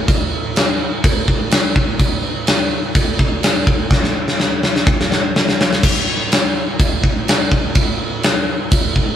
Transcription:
0.08 kick loud
0.08 crash medium
0.56 snare loud
0.56 crash medium
1.04 kick loud
1.04 crash medium
1.28 kick medium
1.51 snare loud
1.51 crash medium
1.76 kick loud
1.99 kick loud
1.99 crash medium
2.47 snare loud
2.47 crash medium
2.95 kick loud
2.95 crash medium
3.19 kick medium
3.43 snare loud
3.43 crash medium
3.67 kick loud
3.91 kick loud
3.91 snare medium
4.04 snare medium
4.28 snare medium
4.40 snare medium
4.63 snare medium
4.76 snare medium
4.87 kick loud
5.01 snare medium
5.12 snare loud
5.36 snare loud
5.49 snare medium
5.61 snare loud
5.73 snare loud
5.83 kick loud
5.83 crash loud
5.83 crash medium
6.32 snare loud
6.32 crash medium
6.80 kick loud
6.80 crash medium
7.04 kick medium
7.28 snare loud
7.28 crash medium
7.52 kick medium
7.75 kick loud
7.75 crash medium
8.23 snare loud
8.23 crash medium
8.72 kick loud
8.72 crash medium
8.96 kick medium

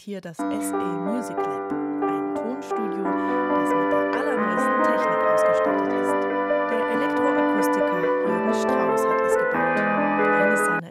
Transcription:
0.38 1.67 G2 soft
0.38 triangle soft
0.73 1.26 G4 soft
1.06 1.58 D4 soft
1.37 1.89 G4 soft
1.71 2.23 D3 soft
2.02 2.57 G4 soft
2.35 2.93 D4 soft
2.71 3.10 E4 soft
2.71 3.06 G4 soft
3.05 4.33 G2 soft
3.05 3.74 F#4 soft
3.05 4.39 D5 soft
3.05 4.34 B5 soft
3.28 3.64 B3 soft
3.50 3.85 D4 soft
3.70 4.19 G4 soft
3.70 4.07 B4 soft
3.92 4.28 D5 soft
4.15 4.40 A4 soft
4.15 4.37 B4 soft
4.37 5.64 D2 soft
4.37 5.06 B4 soft
4.37 5.66 D#5 soft
4.37 5.66 C6 soft
4.57 4.93 C4 soft
4.79 5.15 D#4 soft
5.01 5.70 A4 medium
5.01 5.37 C5 soft
5.23 5.59 D#5 soft
5.45 5.67 C5 soft
5.66 6.91 G2 soft
5.66 6.31 G4 medium
5.66 8.91 D5 soft
5.66 8.22 B5 soft
5.87 6.22 B3 soft
6.08 6.43 D4 soft
6.30 7.95 D4 medium
6.30 6.65 B4 soft
6.50 6.86 D5 soft
6.71 7.08 B4 soft
6.94 7.30 D3 soft
7.16 7.52 B3 soft
7.36 7.73 D4 soft
7.58 7.95 B4 soft
7.80 8.17 D5 soft
7.93 8.28 F#4 soft
8.03 8.26 B4 soft
8.24 9.49 A2 soft
8.24 8.92 G4 soft
8.24 9.26 A5 soft
8.47 8.82 A3 soft
8.68 9.03 C4 soft
8.89 9.24 A4 soft
8.89 9.37 A4 medium
8.89 9.31 C5 soft
9.11 9.45 C5 soft
9.31 9.54 A4 soft
9.31 9.56 B4 medium
9.54 10.76 E2 soft
9.54 9.96 C5 medium
9.54 10.76 D5 soft
9.54 10.80 G#5 soft
9.75 10.09 G#3 soft
9.97 10.31 D4 soft
10.17 10.52 G#4 soft
10.17 10.80 B4 medium
10.40 10.72 D5 soft
10.59 10.80 G#4 soft

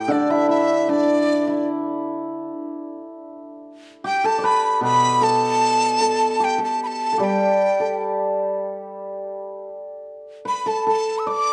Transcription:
0.00 0.30 E4 medium
0.00 2.02 G4 medium
0.00 1.73 A4 soft
0.00 0.13 G5 medium
0.08 2.47 D3 medium
0.08 0.88 D4 medium
0.08 0.33 D5 medium
0.30 0.48 E4 medium
0.30 0.49 E5 medium
0.49 1.47 E4 medium
0.49 0.91 E5 medium
0.89 4.62 D4 medium
0.89 1.68 D5 medium
1.47 4.95 E4 soft
4.04 6.40 G4 medium
4.04 4.27 G5 medium
4.24 5.21 A4 medium
4.24 4.47 A5 medium
4.38 6.85 D5 medium
4.44 4.83 B4 medium
4.44 4.83 B5 medium
4.81 7.20 B2 soft
4.81 7.56 B4 medium
4.81 5.25 B5 medium
5.21 6.00 A4 medium
5.21 6.46 A5 medium
6.00 6.58 A4 medium
6.40 7.17 G4 medium
6.44 6.62 G5 medium
6.58 7.12 A4 medium
6.64 6.81 A5 medium
6.83 7.25 A5 medium
6.83 6.88 B5 medium
7.13 7.80 A4 soft
7.18 9.65 G3 soft
7.18 10.32 G4 medium
7.24 8.03 G5 medium
7.80 10.66 A4 medium
10.45 11.53 B4 medium
10.45 10.69 B5 medium
10.66 10.86 A4 medium
10.66 10.87 A5 medium
10.87 11.53 A4 medium
10.87 11.20 A5 medium
11.19 11.29 E6 medium
11.27 11.53 D5 medium
11.27 11.53 D6 medium

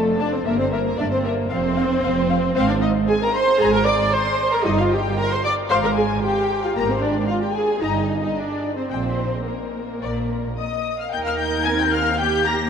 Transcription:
0.00 0.40 F1 medium
0.00 0.39 F2 medium
0.00 0.20 A3 medium
0.00 0.20 A4 medium
0.19 0.33 D4 medium
0.19 0.33 D5 medium
0.19 0.28 A5 soft
0.34 0.47 C4 medium
0.34 0.46 C5 medium
0.45 0.92 G1 medium
0.45 0.92 G2 medium
0.45 0.59 A#3 medium
0.45 0.59 A#4 medium
0.45 0.54 E5 medium
0.59 0.65 C4 medium
0.59 0.72 C5 medium
0.72 0.85 A#3 medium
0.72 0.84 A#4 medium
0.72 0.80 E5 soft
0.85 0.91 A#3 medium
0.85 0.98 A#4 medium
0.98 1.44 G1 medium
0.98 1.44 G2 medium
0.98 1.04 D4 medium
0.98 1.11 D5 medium
0.98 1.06 E5 soft
1.12 1.25 C4 medium
1.12 1.24 C5 medium
1.24 1.51 A#3 medium
1.24 1.32 A#4 medium
1.24 1.33 E5 soft
1.50 1.97 F1 medium
1.50 1.97 F2 medium
1.50 2.54 C4 medium
1.50 2.54 C5 medium
1.50 1.58 F5 medium
1.76 1.84 F5 medium
2.03 2.50 F1 medium
2.03 2.50 F2 medium
2.03 2.12 F5 medium
2.30 2.38 F5 medium
2.55 3.00 G#1 medium
2.55 2.99 G#2 medium
2.55 2.69 C4 medium
2.55 2.61 C5 medium
2.55 2.80 F5 medium
2.69 2.83 D4 medium
2.69 2.75 D5 medium
2.82 2.90 D#4 medium
2.82 2.90 D#5 medium
3.07 3.13 G#4 medium
3.07 3.21 G#5 medium
3.22 3.35 A#4 medium
3.22 3.35 A#5 medium
3.34 3.60 C5 medium
3.34 3.61 C6 medium
3.60 4.05 G#1 medium
3.60 4.04 G#2 medium
3.60 3.74 G#4 loud
3.60 3.74 G#5 medium
3.60 3.86 A#5 medium
3.74 3.87 A#4 medium
3.74 3.87 A#5 medium
3.86 4.13 D5 medium
3.86 3.95 D6 medium
4.13 4.53 C5 medium
4.13 4.52 C6 medium
4.52 4.66 A#4 medium
4.52 4.57 A#5 medium
4.64 5.09 G1 medium
4.64 5.09 G2 medium
4.64 4.79 D#4 medium
4.64 4.71 D#5 medium
4.64 4.90 D#5 medium
4.78 4.92 F4 medium
4.78 4.84 F5 medium
4.91 5.18 G4 medium
4.91 5.18 G5 medium
5.18 5.31 A#4 medium
5.18 5.32 A#5 medium
5.31 5.45 C5 medium
5.31 5.45 C6 medium
5.44 5.52 D5 medium
5.44 5.53 D6 medium
5.69 6.15 G#1 medium
5.69 6.14 G#2 medium
5.69 5.76 C5 medium
5.69 5.95 F5 medium
5.69 5.76 C6 medium
5.83 5.90 A#4 medium
5.83 5.97 A#5 medium
5.96 6.04 G#4 medium
5.96 6.23 G#5 medium
6.23 6.62 G4 medium
6.23 6.63 G5 medium
6.64 6.77 F4 medium
6.64 6.77 F5 medium
6.75 7.20 G#1 medium
6.75 7.20 G#2 medium
6.75 6.89 A#3 medium
6.75 6.90 A#4 medium
6.75 7.01 A#5 medium
6.89 7.03 C4 medium
6.89 7.03 C5 medium
7.02 7.29 D4 medium
7.02 7.29 D5 medium
7.28 7.41 F4 medium
7.28 7.34 F5 medium
7.42 7.47 G4 medium
7.42 7.56 G5 medium
7.54 7.81 G#4 medium
7.54 7.82 G#5 medium
7.81 8.27 G1 soft
7.81 8.26 G2 medium
7.81 8.21 D#4 medium
7.81 8.21 D#5 medium
7.81 8.07 A#5 soft
8.22 8.36 D#4 medium
8.22 8.36 D#5 soft
8.36 8.76 D4 medium
8.36 8.77 D5 soft
8.76 8.89 C4 medium
8.76 8.90 C5 soft
8.90 9.37 A#1 soft
8.90 9.37 A#2 soft
8.90 9.45 C4 medium
8.90 9.46 C5 soft
8.90 9.16 G5 soft
9.46 10.85 A#3 soft
9.46 10.56 A#4 soft
10.01 10.48 A#1 soft
10.01 10.48 A#2 soft
10.01 10.28 D5 soft
10.57 10.96 D#5 soft
10.57 10.97 D#6 medium
10.98 11.12 F5 medium
10.98 11.05 F6 soft
11.12 12.69 D#2 medium
11.12 11.63 A#3 medium
11.12 12.16 D#4 medium
11.12 12.15 A#4 medium
11.12 11.26 G5 medium
11.12 11.18 G6 medium
11.25 11.39 F5 medium
11.25 11.32 F6 medium
11.38 11.46 G5 medium
11.38 11.66 G6 medium
11.64 12.20 C4 medium
11.64 11.70 G#5 medium
11.64 11.79 G#6 medium
11.79 11.85 G5 medium
11.79 11.94 G6 medium
11.92 12.19 F5 medium
11.92 12.19 F6 medium
12.19 12.69 A#3 medium
12.19 12.69 G4 medium
12.19 12.46 G5 medium
12.19 12.45 G6 medium
12.45 12.53 A#5 medium
12.45 12.69 A#6 medium

